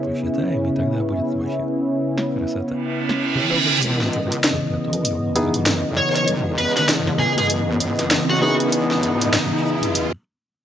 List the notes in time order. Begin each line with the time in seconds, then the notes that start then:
Already playing: C#3 B3 C#4 E4
2.18 snare
2.60 reverse cymbal
3.09 snare
3.82 C#2 C#3 E3 B3 D#5, closed hi-hat, riser
4.01 snare
4.13 closed hi-hat
4.32 closed hi-hat
4.44 snare, closed hi-hat
4.93 closed hi-hat
5.05 closed hi-hat
5.36 B3 D#4 E4 G#4, closed hi-hat
5.54 closed hi-hat
5.66 B1, snare, closed hi-hat
5.97 C#5
6.15 C#5, closed hi-hat
6.28 closed hi-hat
6.58 E2 B4, closed hi-hat
6.77 B4, snare, closed hi-hat
6.89 snare, closed hi-hat
7.07 snare
7.19 C#2 G#4
7.38 G#4, closed hi-hat
7.50 closed hi-hat
7.80 C#2, closed hi-hat
7.99 snare, closed hi-hat
8.11 C#2, snare, closed hi-hat
8.30 B1 F#4
8.42 F#2 B3 D#4 E4 F#4 G#4
8.60 closed hi-hat
8.72 C#2, closed hi-hat
8.91 snare
9.03 closed hi-hat
9.21 closed hi-hat
9.34 snare, closed hi-hat
9.83 closed hi-hat
9.95 closed hi-hat